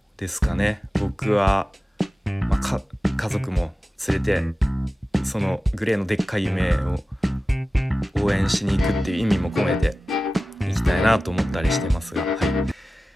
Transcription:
0.42 slap bass C2, kick, closed hi-hat
0.68 closed hi-hat
0.84 muted slap bass stroke
0.95 slap bass C2, snare, closed hi-hat
1.22 slap bass C3, closed hi-hat
1.47 kick, closed hi-hat
1.74 closed hi-hat
1.99 snare, closed hi-hat
2.26 slap bass G2, closed hi-hat
2.41 slap bass A#1
2.52 slap bass C2, kick, closed hi-hat
2.78 closed hi-hat
2.93 muted slap bass stroke
3.04 slap bass C2, snare, closed hi-hat
3.30 slap bass C3, closed hi-hat
3.56 kick, closed hi-hat
3.83 closed hi-hat
4.08 slap bass C2, snare, closed hi-hat
4.36 slap bass E2, closed hi-hat
4.61 slap bass C2, kick, closed hi-hat
4.87 closed hi-hat
5.03 muted slap bass stroke
5.14 slap bass C2, snare, closed hi-hat
5.41 slap bass C3, closed hi-hat
5.66 kick, closed hi-hat
5.92 closed hi-hat
6.18 snare, closed hi-hat
6.45 slap bass G2, closed hi-hat
6.60 slap bass A#1
6.71 slap bass C2, kick, closed hi-hat
6.97 closed hi-hat
7.12 muted slap bass stroke
7.23 slap bass C2, snare, closed hi-hat
7.49 slap bass C3, kick, closed hi-hat
7.75 slap bass C3, kick, snare
7.90 slap bass C2
8.02 snare
8.16 slap bass C2, snare
8.27 slap bass A#1, snare
8.42 slap bass A#1
8.54 snare
8.68 slap bass C2, snare
8.78 slap bass C2, clean electric guitar D4 G4 A#4 E5, kick, crash, low conga
9.04 closed hi-hat, muted conga, high conga
9.20 muted slap bass stroke
9.31 slap bass C2, snare, clap, closed hi-hat, high conga
9.45 low conga
9.56 slap bass C3, clean electric guitar D4 G4 A#4 E5, closed hi-hat, high conga
9.72 low conga
9.82 kick, closed hi-hat, muted conga
10.08 clean electric guitar D4 G4 A#4 G5, closed hi-hat, muted conga
10.35 snare, clap, closed hi-hat, muted conga, high conga
10.61 slap bass G2, closed hi-hat
10.76 slap bass A#1
10.86 slap bass C2, clean electric guitar D4 G4 A#4 E5, kick, closed hi-hat, low conga
11.12 closed hi-hat, muted conga, high conga
11.27 muted slap bass stroke
11.38 slap bass C2, snare, clap, closed hi-hat, high conga
11.53 low conga
11.64 slap bass C3, clean electric guitar D4 G4 A#4 E5, kick, closed hi-hat, muted conga, high conga
11.79 low conga
11.90 kick, closed hi-hat
12.15 clean electric guitar D4 G4 A#4 E5, closed hi-hat, muted conga
12.41 slap bass C2, clean electric guitar D4 G4 A#4 E5, snare, clap, closed hi-hat, muted conga, high conga
12.68 slap bass E2, closed hi-hat

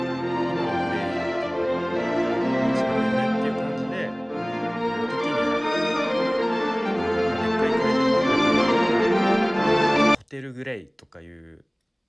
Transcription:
Already playing: double bass section F1, cello section F2, viola section F3 C4, violin section C5 A5
0.01 violin section F4
0.12 violin section C4
0.23 violin section A#3 D5 A#5, viola section F4
0.34 violin section D4
0.44 violin section F4
0.56 violin section A#4 A5
0.67 violin section F4 G5
0.78 violin section D4
0.88 violin section A#3
1.00 violin section D4 F5
1.10 violin section F4 E5
1.21 violin section A#4
1.33 violin section F4
1.42 violin section D4 D5
1.52 double bass section F1, cello section F2, viola section F3, violin section A3 C5
1.65 violin section C4
1.76 violin section F4
1.88 violin section A4
1.96 double bass section A#1, cello section A#2, violin section A#3 D5 E5
2.09 violin section D4
2.20 violin section F4
2.31 violin section A#4 F5
2.41 double bass section C2, cello section C3, viola section A#3 C4, violin section A#3 C5 E5
2.54 violin section C4
2.65 violin section E4
2.75 violin section G4 G5
2.87 double bass section F1, cello section F2, violin section A3 G5, viola section A3
3.00 violin section C4
3.12 violin section F4
3.25 violin section C4
3.36 violin section A3 F5
3.48 violin section C4
3.60 violin section F4
3.72 violin section C4
3.84 violin section A3
3.95 violin section C4
4.06 violin section F4
4.18 violin section C4
4.30 double bass section A#1, viola section D3 A#4, cello section F3, violin section F4 F5
4.41 viola section F3
4.53 viola section A#3
4.63 viola section D4
4.74 viola section A#3, cello section A#3, violin section A#4 A#5
4.85 viola section F3
4.96 viola section D3
5.06 viola section F3, cello section C4, violin section C5 C6
5.18 viola section A#3, cello section D4, violin section D5 D6
5.29 viola section D4
5.41 viola section A#3
5.52 viola section F3
5.62 double bass section D2, viola section D3, cello section D#4, violin section D#5 D#6
5.74 viola section F3
5.85 viola section A#3
5.96 cello section D4, viola section D4, violin section D5 D6
6.06 viola section A#3, cello section C4, violin section C5 C6
6.17 viola section F3
6.27 viola section D3
6.39 viola section F3, cello section A#3, violin section A#4 A#5
6.49 cello section A3, viola section A#3, violin section A4 A5
6.62 viola section D4
6.73 viola section A#3
6.83 viola section F3, cello section G3, violin section G4 G5
6.94 double bass section F2, viola section C3 A4, cello section F3, violin section F4 F5
7.07 viola section F3
7.18 viola section A3
7.30 viola section C4
7.37 cello section A3, viola section A3, violin section A4 A5
7.51 viola section F3
7.61 viola section C3
7.69 viola section F3, cello section A#3, violin section A#4 A#5
7.80 viola section A3, cello section C4, violin section C5 C6
7.93 viola section C4
8.04 viola section A3
8.16 viola section F3
8.24 double bass section A1, viola section C3 F4, cello section D4, violin section D5 D6
8.36 viola section F3
8.47 viola section A3
8.57 cello section C4, viola section C4, violin section C5 C6
8.67 viola section A3, cello section A#3, violin section A#4 A#5
8.80 viola section F3
8.90 viola section C3
8.99 viola section F3, cello section A3, violin section A4 A5
9.09 cello section G3, viola section A3, violin section G4 G5
9.22 viola section C4
9.33 viola section A3
9.41 viola section F3, cello section F3, violin section F4 F5
9.52 double bass section D2, viola section D3, cello section A3, violin section A4 A5
9.65 viola section F3
9.75 viola section A3
9.86 viola section D4
9.95 viola section A3, cello section D4, violin section D5 D6
10.07 viola section F3

